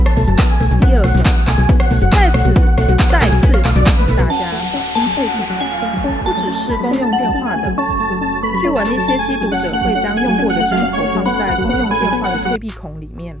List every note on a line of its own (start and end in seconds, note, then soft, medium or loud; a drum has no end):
0.06 0.22 A5 medium
0.06 cross-stick medium
0.06 closed hi-hat medium
0.17 0.25 B1 medium
0.17 0.23 A3 medium
0.17 open hi-hat loud
0.28 0.36 F#1 medium
0.28 0.32 F#3 medium
0.28 0.43 A5 medium
0.28 closed hi-hat medium
0.39 0.43 B3 medium
0.39 kick loud
0.39 clap loud
0.39 closed hi-hat medium
0.49 0.73 G#5 loud
0.49 closed hi-hat soft
0.60 0.69 B1 medium
0.60 0.64 A3 medium
0.60 open hi-hat loud
0.71 0.80 B1 medium
0.71 0.78 F#3 medium
0.71 closed hi-hat medium
0.82 0.89 B3 loud
0.82 0.98 F#5 loud
0.82 kick loud
0.82 closed hi-hat medium
0.93 closed hi-hat medium
1.04 1.12 B1 medium
1.04 1.10 A3 medium
1.04 1.19 F#5 medium
1.04 cross-stick medium
1.04 open hi-hat loud
1.15 1.23 B1 medium
1.15 1.19 F#3 medium
1.15 closed hi-hat medium
1.25 1.30 B3 medium
1.25 1.41 F#5 medium
1.25 kick loud
1.25 clap loud
1.25 closed hi-hat medium
1.36 closed hi-hat medium
1.47 1.56 B1 loud
1.47 1.51 A3 medium
1.47 1.71 G#5 loud
1.47 clap medium
1.47 open hi-hat loud
1.58 1.66 B1 medium
1.58 1.65 F#3 medium
1.58 closed hi-hat medium
1.69 1.76 B3 loud
1.69 kick loud
1.69 closed hi-hat medium
1.80 1.95 F#5 medium
1.80 cross-stick medium
1.80 closed hi-hat medium
1.91 1.99 B1 medium
1.91 1.97 A3 medium
1.91 open hi-hat loud
2.01 2.10 F#1 medium
2.01 2.06 F#3 medium
2.01 2.17 F#5 medium
2.01 closed hi-hat medium
2.12 2.17 B3 medium
2.12 kick loud
2.12 clap loud
2.12 closed hi-hat medium
2.23 2.47 F#5 loud
2.23 closed hi-hat medium
2.34 2.43 B1 medium
2.34 2.38 A3 medium
2.34 cross-stick medium
2.34 open hi-hat loud
2.45 2.53 B1 medium
2.45 2.52 F#3 medium
2.45 closed hi-hat medium
2.56 2.63 B3 loud
2.56 2.72 F#5 loud
2.56 kick loud
2.56 closed hi-hat medium
2.67 closed hi-hat medium
2.78 2.86 B1 medium
2.78 2.84 A3 medium
2.78 2.93 F#5 medium
2.78 cross-stick medium
2.78 open hi-hat loud
2.89 2.97 B1 medium
2.89 2.93 F#3 medium
2.89 closed hi-hat medium
2.99 3.04 B3 medium
2.99 3.15 F#5 medium
2.99 kick loud
2.99 clap loud
2.99 closed hi-hat medium
3.10 cross-stick medium
3.10 closed hi-hat medium
3.21 3.30 B1 loud
3.21 3.25 A3 medium
3.21 3.45 G#5 loud
3.21 clap medium
3.21 open hi-hat loud
3.32 3.40 B1 medium
3.32 3.39 F#3 medium
3.32 closed hi-hat medium
3.43 3.50 B3 loud
3.43 kick loud
3.43 closed hi-hat medium
3.54 3.69 F5 medium
3.54 cross-stick medium
3.54 closed hi-hat medium
3.65 3.73 B1 medium
3.65 3.71 A3 medium
3.65 clap medium
3.65 open hi-hat loud
3.75 3.84 B1 medium
3.75 3.80 F#3 medium
3.75 3.91 D5 medium
3.75 closed hi-hat medium
3.86 3.90 B3 medium
3.86 kick loud
3.86 clap loud
3.86 closed hi-hat medium
3.97 4.21 B4 medium
3.97 closed hi-hat medium
4.08 4.17 B1 medium
4.08 4.12 A3 medium
4.08 open hi-hat loud
4.19 4.27 B1 medium
4.19 4.26 F#3 medium
4.19 closed hi-hat medium
4.30 12.56 F#3 medium
4.30 11.22 A3 medium
4.30 11.22 C#4 medium
4.30 4.37 C#4 loud
4.30 12.56 A4 medium
4.30 4.46 F#5 medium
4.30 4.87 A5 medium
4.30 downlifter medium
4.52 4.58 A3 medium
4.52 4.67 F#5 medium
4.63 4.67 F#3 medium
4.73 4.77 C#4 medium
4.73 4.89 F#5 medium
4.95 4.99 A3 medium
4.95 5.19 G#5 medium
4.95 5.52 A5 medium
5.06 5.13 F#3 medium
5.17 5.24 C#4 loud
5.27 5.43 F#5 medium
5.39 5.45 A3 medium
5.49 5.54 F#3 medium
5.49 5.65 F#5 medium
5.60 5.64 C#4 medium
5.60 6.17 G#5 medium
5.71 5.95 F5 loud
5.82 5.86 A3 medium
5.93 6.00 F#3 medium
6.04 6.11 C#4 loud
6.04 6.19 A5 medium
6.25 6.32 A3 medium
6.25 6.41 A5 medium
6.25 7.04 A5 medium
6.37 6.41 F#3 medium
6.47 6.51 C#4 medium
6.47 6.63 A5 medium
6.69 6.73 A3 medium
6.69 6.93 B5 medium
6.80 6.87 F#3 medium
6.91 6.97 C#4 loud
7.02 7.17 A5 medium
7.13 7.19 A3 medium
7.13 7.69 F#5 medium
7.23 7.27 F#3 medium
7.23 7.39 A5 medium
7.34 7.38 C#4 medium
7.45 7.69 G#5 loud
7.56 7.60 A3 medium
7.67 7.73 F#3 medium
7.78 7.84 C#4 loud
7.78 7.93 A5 loud
7.78 8.34 C#6 loud
7.99 8.06 A3 medium
7.99 8.15 A5 medium
8.10 8.14 F#3 medium
8.21 8.25 C#4 medium
8.21 8.37 A5 medium
8.43 8.47 A3 medium
8.43 8.66 B5 medium
8.43 8.99 C#6 medium
8.54 8.60 F#3 medium
8.65 8.71 C#4 loud
8.75 8.91 A5 medium
8.87 8.93 A3 medium
8.97 9.01 F#3 medium
8.97 9.13 A5 medium
9.08 9.12 C#4 medium
9.08 9.65 A5 medium
9.19 9.42 G#5 loud
9.30 9.34 A3 medium
9.41 9.47 F#3 medium
9.51 9.58 C#4 medium
9.51 9.67 F#5 loud
9.73 9.80 A3 medium
9.73 10.52 F#5 medium
9.73 9.89 F#5 medium
9.84 9.88 F#3 medium
9.95 9.99 C#4 medium
9.95 10.11 F#5 medium
10.17 10.21 A3 medium
10.17 10.40 G#5 medium
10.28 10.34 F#3 medium
10.39 10.45 C#4 loud
10.50 10.65 F#5 medium
10.60 10.67 A3 medium
10.60 11.17 F#5 medium
10.71 10.75 F#3 medium
10.71 10.87 F5 medium
10.82 10.86 C#4 medium
10.93 11.16 C#5 medium
11.04 11.08 A3 medium
11.15 11.21 F#3 medium
11.25 11.32 B3 loud
11.25 12.56 B3 medium
11.25 12.56 D4 medium
11.25 11.41 F#5 loud
11.25 11.82 B5 medium
11.47 11.54 A3 medium
11.47 11.63 F#5 medium
11.58 11.62 F#3 medium
11.69 11.73 B3 medium
11.69 11.85 F#5 medium
11.91 11.95 A3 medium
11.91 12.14 G#5 loud
11.91 12.47 B5 medium
12.02 12.08 F#3 medium
12.13 12.19 B3 loud
12.24 12.39 F#5 medium
12.34 12.41 A3 medium
12.45 12.49 F#3 medium
12.45 12.56 F#5 medium